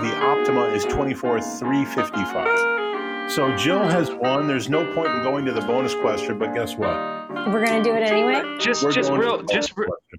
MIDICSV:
0, 0, Header, 1, 3, 480
1, 0, Start_track
1, 0, Tempo, 322928
1, 522, Time_signature, 4, 2, 24, 8
1, 14362, End_track
2, 0, Start_track
2, 0, Title_t, "Tenor saxophone"
2, 0, Program_c, 0, 66
2, 58, Note_on_c, 0, 67, 96
2, 290, Note_off_c, 0, 67, 0
2, 311, Note_on_c, 0, 68, 106
2, 1677, Note_off_c, 0, 68, 0
2, 2938, Note_on_c, 0, 63, 96
2, 3043, Note_off_c, 0, 63, 0
2, 3173, Note_on_c, 0, 65, 94
2, 3408, Note_on_c, 0, 66, 86
2, 3431, Note_off_c, 0, 65, 0
2, 3636, Note_off_c, 0, 66, 0
2, 3645, Note_on_c, 0, 70, 119
2, 4125, Note_on_c, 0, 68, 102
2, 4147, Note_off_c, 0, 70, 0
2, 4366, Note_on_c, 0, 67, 98
2, 4389, Note_off_c, 0, 68, 0
2, 6044, Note_off_c, 0, 67, 0
2, 6306, Note_on_c, 0, 63, 77
2, 6741, Note_off_c, 0, 63, 0
2, 7025, Note_on_c, 0, 62, 82
2, 7461, Note_off_c, 0, 62, 0
2, 7501, Note_on_c, 0, 63, 94
2, 7875, Note_off_c, 0, 63, 0
2, 7875, Note_on_c, 0, 63, 60
2, 7971, Note_on_c, 0, 65, 87
2, 7993, Note_off_c, 0, 63, 0
2, 8463, Note_on_c, 0, 68, 80
2, 8485, Note_off_c, 0, 65, 0
2, 9412, Note_off_c, 0, 68, 0
2, 10142, Note_on_c, 0, 63, 88
2, 10801, Note_off_c, 0, 63, 0
2, 10941, Note_on_c, 0, 65, 85
2, 11086, Note_on_c, 0, 67, 89
2, 11109, Note_off_c, 0, 65, 0
2, 11803, Note_off_c, 0, 67, 0
2, 12053, Note_on_c, 0, 68, 108
2, 12344, Note_off_c, 0, 68, 0
2, 12382, Note_on_c, 0, 65, 87
2, 12520, Note_off_c, 0, 65, 0
2, 12535, Note_on_c, 0, 62, 83
2, 12771, Note_on_c, 0, 63, 81
2, 12793, Note_off_c, 0, 62, 0
2, 13724, Note_off_c, 0, 63, 0
2, 14362, End_track
3, 0, Start_track
3, 0, Title_t, "Grand piano"
3, 0, Program_c, 1, 0
3, 0, Note_on_c, 1, 51, 69
3, 0, Note_on_c, 1, 58, 63
3, 0, Note_on_c, 1, 62, 68
3, 0, Note_on_c, 1, 65, 66
3, 0, Note_on_c, 1, 70, 75
3, 338, Note_off_c, 1, 58, 0
3, 339, Note_off_c, 1, 51, 0
3, 345, Note_off_c, 1, 62, 0
3, 345, Note_off_c, 1, 65, 0
3, 350, Note_off_c, 1, 70, 0
3, 517, Note_on_c, 1, 44, 74
3, 521, Note_on_c, 1, 58, 65
3, 527, Note_on_c, 1, 59, 75
3, 535, Note_on_c, 1, 63, 62
3, 538, Note_on_c, 1, 66, 81
3, 1023, Note_off_c, 1, 44, 0
3, 1025, Note_off_c, 1, 58, 0
3, 1028, Note_off_c, 1, 59, 0
3, 1033, Note_off_c, 1, 63, 0
3, 1034, Note_off_c, 1, 66, 0
3, 1235, Note_on_c, 1, 44, 79
3, 1235, Note_on_c, 1, 58, 82
3, 1241, Note_on_c, 1, 59, 79
3, 1247, Note_on_c, 1, 63, 74
3, 1252, Note_on_c, 1, 66, 94
3, 1478, Note_off_c, 1, 44, 0
3, 1478, Note_off_c, 1, 58, 0
3, 1482, Note_off_c, 1, 59, 0
3, 1484, Note_off_c, 1, 63, 0
3, 1487, Note_off_c, 1, 66, 0
3, 1829, Note_on_c, 1, 49, 88
3, 1834, Note_on_c, 1, 56, 87
3, 1844, Note_on_c, 1, 58, 82
3, 1846, Note_on_c, 1, 59, 74
3, 1848, Note_on_c, 1, 63, 82
3, 1855, Note_on_c, 1, 65, 105
3, 2256, Note_off_c, 1, 49, 0
3, 2258, Note_off_c, 1, 56, 0
3, 2263, Note_off_c, 1, 58, 0
3, 2264, Note_off_c, 1, 59, 0
3, 2265, Note_off_c, 1, 63, 0
3, 2268, Note_off_c, 1, 65, 0
3, 2430, Note_on_c, 1, 42, 91
3, 2436, Note_on_c, 1, 56, 88
3, 2441, Note_on_c, 1, 61, 84
3, 2443, Note_on_c, 1, 58, 86
3, 2449, Note_on_c, 1, 65, 96
3, 2940, Note_off_c, 1, 42, 0
3, 2943, Note_off_c, 1, 56, 0
3, 2946, Note_off_c, 1, 61, 0
3, 2947, Note_off_c, 1, 58, 0
3, 2949, Note_off_c, 1, 65, 0
3, 3144, Note_on_c, 1, 42, 71
3, 3152, Note_on_c, 1, 56, 57
3, 3157, Note_on_c, 1, 58, 61
3, 3166, Note_on_c, 1, 61, 65
3, 3169, Note_on_c, 1, 68, 72
3, 3573, Note_off_c, 1, 42, 0
3, 3577, Note_off_c, 1, 56, 0
3, 3580, Note_off_c, 1, 58, 0
3, 3584, Note_off_c, 1, 61, 0
3, 3586, Note_off_c, 1, 68, 0
3, 3747, Note_on_c, 1, 42, 68
3, 3752, Note_on_c, 1, 56, 65
3, 3760, Note_on_c, 1, 58, 72
3, 3768, Note_on_c, 1, 61, 65
3, 3769, Note_on_c, 1, 65, 76
3, 4175, Note_off_c, 1, 42, 0
3, 4177, Note_off_c, 1, 56, 0
3, 4181, Note_off_c, 1, 58, 0
3, 4185, Note_off_c, 1, 61, 0
3, 4186, Note_off_c, 1, 65, 0
3, 4344, Note_on_c, 1, 43, 69
3, 4355, Note_on_c, 1, 58, 74
3, 4360, Note_on_c, 1, 61, 67
3, 4367, Note_on_c, 1, 65, 87
3, 4857, Note_off_c, 1, 43, 0
3, 4863, Note_off_c, 1, 58, 0
3, 4865, Note_off_c, 1, 61, 0
3, 4869, Note_off_c, 1, 65, 0
3, 5065, Note_on_c, 1, 43, 80
3, 5079, Note_on_c, 1, 58, 73
3, 5081, Note_on_c, 1, 61, 71
3, 5091, Note_on_c, 1, 65, 96
3, 5314, Note_off_c, 1, 43, 0
3, 5321, Note_off_c, 1, 58, 0
3, 5322, Note_off_c, 1, 61, 0
3, 5327, Note_off_c, 1, 65, 0
3, 5671, Note_on_c, 1, 56, 76
3, 5672, Note_on_c, 1, 48, 91
3, 5675, Note_on_c, 1, 58, 74
3, 5684, Note_on_c, 1, 64, 74
3, 5690, Note_on_c, 1, 67, 97
3, 6096, Note_off_c, 1, 56, 0
3, 6097, Note_off_c, 1, 48, 0
3, 6099, Note_off_c, 1, 58, 0
3, 6103, Note_off_c, 1, 64, 0
3, 6106, Note_off_c, 1, 67, 0
3, 6280, Note_on_c, 1, 41, 70
3, 6282, Note_on_c, 1, 56, 69
3, 6293, Note_on_c, 1, 63, 68
3, 6299, Note_on_c, 1, 67, 83
3, 6785, Note_off_c, 1, 41, 0
3, 6786, Note_off_c, 1, 56, 0
3, 6791, Note_off_c, 1, 63, 0
3, 6795, Note_off_c, 1, 67, 0
3, 7001, Note_on_c, 1, 41, 71
3, 7001, Note_on_c, 1, 56, 65
3, 7011, Note_on_c, 1, 63, 60
3, 7017, Note_on_c, 1, 67, 75
3, 7421, Note_off_c, 1, 41, 0
3, 7421, Note_off_c, 1, 56, 0
3, 7426, Note_off_c, 1, 63, 0
3, 7430, Note_off_c, 1, 67, 0
3, 7605, Note_on_c, 1, 41, 65
3, 7612, Note_on_c, 1, 56, 67
3, 7615, Note_on_c, 1, 63, 61
3, 7624, Note_on_c, 1, 67, 77
3, 8024, Note_off_c, 1, 41, 0
3, 8027, Note_off_c, 1, 56, 0
3, 8028, Note_off_c, 1, 63, 0
3, 8033, Note_off_c, 1, 67, 0
3, 8210, Note_on_c, 1, 60, 72
3, 8213, Note_on_c, 1, 46, 78
3, 8222, Note_on_c, 1, 62, 70
3, 8225, Note_on_c, 1, 68, 84
3, 8710, Note_off_c, 1, 60, 0
3, 8711, Note_off_c, 1, 46, 0
3, 8716, Note_off_c, 1, 62, 0
3, 8717, Note_off_c, 1, 68, 0
3, 8917, Note_on_c, 1, 46, 71
3, 8921, Note_on_c, 1, 60, 69
3, 8925, Note_on_c, 1, 62, 62
3, 8940, Note_on_c, 1, 67, 70
3, 9339, Note_off_c, 1, 46, 0
3, 9341, Note_off_c, 1, 60, 0
3, 9343, Note_off_c, 1, 62, 0
3, 9351, Note_off_c, 1, 67, 0
3, 9511, Note_on_c, 1, 46, 92
3, 9523, Note_on_c, 1, 60, 79
3, 9529, Note_on_c, 1, 62, 79
3, 9532, Note_on_c, 1, 68, 94
3, 9936, Note_off_c, 1, 46, 0
3, 9942, Note_off_c, 1, 60, 0
3, 9945, Note_off_c, 1, 62, 0
3, 9946, Note_off_c, 1, 68, 0
3, 10116, Note_on_c, 1, 39, 72
3, 10123, Note_on_c, 1, 55, 68
3, 10131, Note_on_c, 1, 74, 73
3, 10145, Note_on_c, 1, 65, 86
3, 10622, Note_off_c, 1, 39, 0
3, 10626, Note_off_c, 1, 55, 0
3, 10630, Note_off_c, 1, 74, 0
3, 10636, Note_off_c, 1, 65, 0
3, 10838, Note_on_c, 1, 39, 75
3, 10842, Note_on_c, 1, 55, 62
3, 10851, Note_on_c, 1, 62, 62
3, 10858, Note_on_c, 1, 67, 75
3, 11259, Note_off_c, 1, 39, 0
3, 11261, Note_off_c, 1, 55, 0
3, 11265, Note_off_c, 1, 62, 0
3, 11269, Note_off_c, 1, 67, 0
3, 11430, Note_on_c, 1, 39, 77
3, 11435, Note_on_c, 1, 55, 64
3, 11445, Note_on_c, 1, 62, 74
3, 11453, Note_on_c, 1, 65, 75
3, 11855, Note_off_c, 1, 39, 0
3, 11857, Note_off_c, 1, 55, 0
3, 11863, Note_off_c, 1, 62, 0
3, 11866, Note_off_c, 1, 65, 0
3, 12032, Note_on_c, 1, 41, 69
3, 12044, Note_on_c, 1, 56, 73
3, 12044, Note_on_c, 1, 63, 66
3, 12055, Note_on_c, 1, 67, 80
3, 12539, Note_off_c, 1, 41, 0
3, 12545, Note_off_c, 1, 56, 0
3, 12546, Note_off_c, 1, 63, 0
3, 12551, Note_off_c, 1, 67, 0
3, 12754, Note_on_c, 1, 41, 67
3, 12763, Note_on_c, 1, 56, 65
3, 12771, Note_on_c, 1, 63, 64
3, 12775, Note_on_c, 1, 67, 73
3, 12997, Note_off_c, 1, 41, 0
3, 13000, Note_off_c, 1, 56, 0
3, 13005, Note_off_c, 1, 63, 0
3, 13007, Note_off_c, 1, 67, 0
3, 13351, Note_on_c, 1, 41, 89
3, 13363, Note_on_c, 1, 57, 79
3, 13367, Note_on_c, 1, 63, 79
3, 13374, Note_on_c, 1, 67, 92
3, 13775, Note_off_c, 1, 41, 0
3, 13780, Note_off_c, 1, 57, 0
3, 13782, Note_off_c, 1, 63, 0
3, 13786, Note_off_c, 1, 67, 0
3, 14196, Note_on_c, 1, 74, 79
3, 14198, Note_on_c, 1, 70, 73
3, 14199, Note_on_c, 1, 62, 72
3, 14199, Note_on_c, 1, 69, 66
3, 14362, Note_off_c, 1, 62, 0
3, 14362, Note_off_c, 1, 69, 0
3, 14362, Note_off_c, 1, 70, 0
3, 14362, Note_off_c, 1, 74, 0
3, 14362, End_track
0, 0, End_of_file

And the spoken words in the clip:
The Optima is 24 355. So Jill has won. There's no point in going to the bonus question, but guess what? We're gonna do it anyway. just We're just real just re-